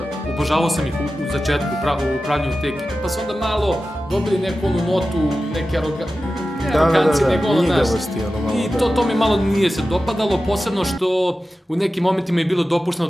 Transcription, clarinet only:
0.01 0.13 D5 medium
0.25 0.75 D#5 medium
0.78 0.84 C#5 medium
0.93 1.05 D5 medium
1.19 1.44 D5 medium
1.46 1.52 D#5 medium
1.60 1.83 F5 medium
1.83 1.90 D#5 medium
1.99 2.23 D5 medium
2.24 2.74 D#5 medium
2.77 2.91 D5 medium
2.90 3.57 C5 medium
4.63 4.76 D4 medium
4.77 4.89 A#3 medium
4.89 5.92 A3 medium
5.94 6.03 A3 medium
6.16 6.24 D4 medium
6.22 7.79 C#4 medium
7.80 8.08 C4 medium
8.06 8.71 A3 medium
8.71 9.13 C4 medium
9.12 9.52 D4 medium
9.77 10.03 C4 medium
10.06 10.28 A3 medium
10.29 10.80 B3 medium
10.83 10.98 C#4 medium

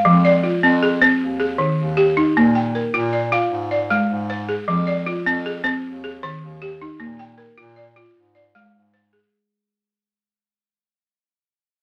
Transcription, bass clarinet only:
0.05 0.53 F2 medium
0.63 1.11 F2 loud
1.21 1.69 D#2 medium
1.79 2.27 D#2 medium
2.36 2.84 A#2 medium
2.94 3.42 A#2 medium
3.51 4.00 G#2 medium
4.09 4.58 G#2 loud
4.68 5.16 F2 loud
5.26 5.74 F2 medium
5.85 6.32 D#2 medium
6.42 6.90 D#2 medium
7.00 7.48 A#2 medium
7.58 8.06 A#2 loud
8.15 8.63 G#2 medium
8.72 9.20 G#2 medium

